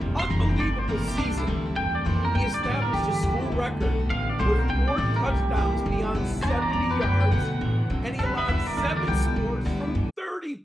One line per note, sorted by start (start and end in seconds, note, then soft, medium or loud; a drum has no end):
0.01 0.30 E1 medium
0.01 0.58 C3 medium
0.01 0.29 C3 medium
0.01 0.29 G3 medium
0.19 0.31 C6 loud
0.30 0.59 F1 loud
0.30 0.58 C3 medium
0.30 0.58 E3 medium
0.30 0.58 G3 medium
0.30 0.59 A3 loud
0.30 0.59 C4 medium
0.30 0.59 E4 loud
0.30 0.49 A#5 medium
0.49 0.59 G5 loud
0.59 0.88 G1 medium
0.59 1.16 G2 medium
0.59 0.87 C3 medium
0.59 0.87 A3 medium
0.59 0.79 D5 medium
0.79 0.89 C5 loud
0.88 1.17 B1 medium
0.88 1.16 C3 medium
0.88 1.06 E3 medium
0.88 1.07 A3 loud
0.88 1.17 A#3 medium
0.88 1.07 C4 loud
0.88 1.06 E4 loud
0.88 1.08 A#4 medium
1.07 1.18 C4 medium
1.07 1.17 E4 medium
1.07 1.18 G4 loud
1.17 1.46 C2 medium
1.17 1.74 C3 medium
1.17 1.45 C3 medium
1.17 1.46 G3 medium
1.17 1.38 D4 loud
1.38 1.47 E4 loud
1.47 1.76 D2 medium
1.47 1.75 C3 medium
1.47 1.65 E3 medium
1.47 1.75 G3 loud
1.47 1.65 A3 medium
1.47 1.66 C4 loud
1.47 1.64 E4 medium
1.65 1.77 C4 soft
1.65 1.76 E4 medium
1.76 2.05 E2 medium
1.76 2.33 G2 loud
1.76 2.04 C3 medium
1.76 2.04 A3 loud
1.76 1.95 G5 loud
1.95 2.05 D5 loud
2.05 2.34 F2 loud
2.05 2.33 C3 medium
2.05 2.23 E3 medium
2.05 2.24 A3 medium
2.05 2.33 A#3 medium
2.05 2.24 C4 loud
2.05 2.23 E4 loud
2.05 2.24 C5 loud
2.24 2.35 C4 medium
2.24 2.34 E4 medium
2.24 2.35 A#4 medium
2.35 2.62 G2 medium
2.35 2.64 G2 medium
2.35 2.62 D3 medium
2.35 2.62 G3 medium
2.35 2.53 G5 loud
2.54 2.62 D5 loud
2.63 2.92 G2 medium
2.63 2.93 A2 medium
2.63 2.92 D3 loud
2.63 2.82 G3 medium
2.63 2.83 B3 loud
2.63 2.82 E4 medium
2.63 2.82 D5 medium
2.82 2.94 B3 soft
2.82 2.93 E4 medium
2.82 2.93 A#4 loud
2.93 3.21 G2 medium
2.93 3.22 G2 medium
2.93 3.50 D3 medium
2.93 3.21 E3 loud
2.93 3.50 G4 loud
3.22 3.51 E2 loud
3.22 3.50 G2 medium
3.22 3.50 F3 medium
3.22 3.41 G3 medium
3.22 3.41 B3 loud
3.22 3.40 E4 loud
3.41 3.52 B3 soft
3.41 3.52 E4 medium
3.51 3.80 D2 medium
3.51 3.79 D3 medium
3.51 3.79 A3 medium
3.80 4.09 B1 medium
3.80 3.99 D3 medium
3.80 4.08 D3 medium
3.80 3.99 A3 loud
3.80 4.09 A3 loud
3.80 4.00 B3 medium
3.80 3.98 F#4 loud
3.99 4.11 B3 soft
3.99 4.10 F#4 medium
4.10 4.39 A1 medium
4.10 4.67 A2 medium
4.10 4.38 D3 medium
4.10 4.38 B3 medium
4.10 4.29 F5 loud
4.29 4.39 D5 loud
4.39 4.68 B1 loud
4.39 4.57 D3 loud
4.39 4.67 D3 medium
4.39 4.58 A3 loud
4.39 4.58 B3 loud
4.39 4.67 C4 medium
4.39 4.57 F#4 loud
4.39 4.59 C5 medium
4.58 4.69 B3 medium
4.58 4.68 F#4 medium
4.58 4.69 A#4 medium
4.68 4.87 C2 medium
4.68 5.25 C3 medium
4.68 4.96 C3 medium
4.68 4.96 G3 medium
4.68 4.88 G5 loud
4.88 4.97 D5 loud
4.88 muted upright bass stroke soft
4.97 5.26 A1 loud
4.97 5.25 C3 medium
4.97 5.16 E3 medium
4.97 5.26 G3 loud
4.97 5.16 A3 loud
4.97 5.16 C4 loud
4.97 5.15 E4 loud
4.97 5.16 D5 loud
5.16 5.28 C4 soft
5.16 5.27 E4 medium
5.16 5.26 A#4 loud
5.26 5.56 B1 medium
5.26 5.83 G2 medium
5.26 5.54 C3 medium
5.26 5.55 A3 loud
5.26 6.12 G4 loud
5.56 5.74 C2 medium
5.56 5.84 C3 medium
5.56 5.74 E3 loud
5.56 5.75 A3 loud
5.56 5.84 A#3 loud
5.56 5.75 C4 loud
5.56 5.74 E4 loud
5.75 5.86 C4 soft
5.75 5.85 E4 medium
5.75 muted upright bass stroke soft
5.86 6.14 G1 medium
5.86 6.13 G2 medium
5.86 6.13 D3 medium
5.86 6.13 G3 medium
6.14 6.43 B1 loud
6.14 6.42 G2 medium
6.14 6.42 D3 loud
6.14 6.33 G3 medium
6.14 6.33 B3 loud
6.14 6.32 E4 loud
6.33 6.44 B3 soft
6.33 6.43 E4 medium
6.43 6.62 E2 medium
6.43 6.71 G2 loud
6.43 6.72 B2 medium
6.43 6.71 E3 loud
6.43 6.61 D5 medium
6.43 6.61 A#5 loud
6.62 6.71 D5 medium
6.62 6.71 A#5 medium
6.62 muted upright bass stroke soft
6.72 7.02 F2 medium
6.72 7.01 G2 medium
6.72 7.02 E3 medium
6.72 7.01 F3 loud
6.72 6.90 D5 medium
6.72 6.91 A#5 medium
6.91 7.00 B4 medium
6.91 7.01 G5 loud
7.01 7.31 F#2 medium
7.01 7.30 D3 medium
7.01 7.30 A3 medium
7.01 7.19 B4 medium
7.01 7.20 G5 loud
7.20 7.30 B4 medium
7.20 7.31 G5 loud
7.31 7.60 B2 loud
7.31 7.50 D3 medium
7.31 7.59 D3 loud
7.31 7.50 A3 medium
7.31 7.59 A3 loud
7.31 7.50 B3 loud
7.31 7.49 F#4 loud
7.31 8.20 F#5 loud
7.50 7.61 B3 soft
7.50 7.60 F#4 medium
7.61 7.89 A2 medium
7.61 7.88 D3 medium
7.61 7.89 E3 medium
7.61 7.89 B3 loud
7.90 8.19 B2 medium
7.90 8.18 D3 medium
7.90 8.18 F#3 medium
7.90 8.18 C4 loud
8.19 8.37 G2 medium
8.19 8.47 G2 medium
8.19 8.47 D3 medium
8.19 8.47 G3 medium
8.19 8.36 B4 medium
8.19 8.37 E5 loud
8.37 8.47 B4 medium
8.37 8.47 E5 medium
8.37 muted upright bass stroke soft
8.48 8.66 E2 medium
8.48 8.76 G2 medium
8.48 8.76 D3 loud
8.48 8.67 G3 medium
8.48 8.67 B3 medium
8.48 8.66 E4 loud
8.48 8.66 B4 medium
8.48 8.67 E5 medium
8.66 8.78 B3 soft
8.66 8.77 E4 medium
8.66 8.76 A#4 medium
8.66 8.76 D5 medium
8.66 muted upright bass stroke soft
8.77 9.06 D2 medium
8.77 9.05 G2 medium
8.77 9.34 D3 medium
8.77 9.05 E3 medium
8.77 8.95 A#4 medium
8.77 8.96 D5 medium
8.96 9.06 A#4 medium
8.96 9.07 D5 medium
9.07 9.35 C2 medium
9.07 9.34 G2 medium
9.07 9.35 F3 loud
9.07 9.25 G3 medium
9.07 9.26 B3 medium
9.07 9.24 E4 loud
9.07 9.26 G5 medium
9.26 9.37 B3 medium
9.26 9.36 E4 medium
9.36 9.65 B1 medium
9.36 9.64 G2 medium
9.36 9.64 D3 medium
9.36 9.64 G3 medium
9.65 9.94 D2 loud
9.65 9.93 G2 medium
9.65 9.93 D3 loud
9.65 9.84 G3 medium
9.65 9.84 B3 medium
9.65 9.83 E4 medium
9.85 9.96 B3 soft
9.85 9.95 E4 medium
9.95 10.11 G2 medium
9.95 10.11 D3 medium
9.95 10.11 E3 loud